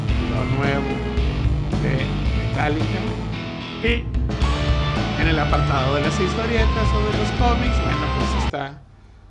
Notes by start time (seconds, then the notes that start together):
0.08 E1 E2 B2 E3 F#4 D5, kick, open hi-hat
0.36 E2 B2 E4 C5, open hi-hat
0.63 B1 E2 B2 G#4, snare, open hi-hat
0.90 B1 E2 B2, open hi-hat
1.17 G1 G2 D3 G3, kick, open hi-hat
1.44 G1 G2 D3, kick, open hi-hat
1.70 G1 G2 D3, snare, open hi-hat
1.98 G1 G2 D3 G3, open hi-hat
2.24 A1 A2 E3 A3, kick, open hi-hat
2.52 A1 A2 E3, open hi-hat
2.68 snare
2.80 A1 A2 E3 A3, snare, open hi-hat
3.07 A1 A2 E3, open hi-hat
3.33 E2 B2 E3
3.60 E2 B2 E3
3.87 E2 B2, kick
4.14 E2 B2, kick
4.29 snare
4.41 D2 D3 A3 D4 F#4 D5, kick, crash
4.67 D2 A3 D4 F#4, kick, crash
4.95 A1 D3 A3 D4 F#4 F#5, snare, crash
5.23 D2 A3 D4 F#4, kick, crash
5.50 D2 E5, kick, crash
5.76 D2 A3 D4 F#4 D5, crash
6.03 D2 D3 A3 D4 F#4, snare, crash
6.30 A3 D4 F#4, crash
6.57 C2 C3 E3 G3 C4 G4 C5, kick, crash
6.84 C2 G3 C4 G4, kick, crash
7.10 A1 E3 G3 C4 F#5, snare, crash
7.14 G4
7.39 C2 G3 C4 G4, kick, crash
7.63 C2 E5, kick, crash
7.92 C2 G3 C4 G4 C5, crash
8.20 C2 C3 E3 G3 C4 G4, snare, crash
8.46 C#2 G4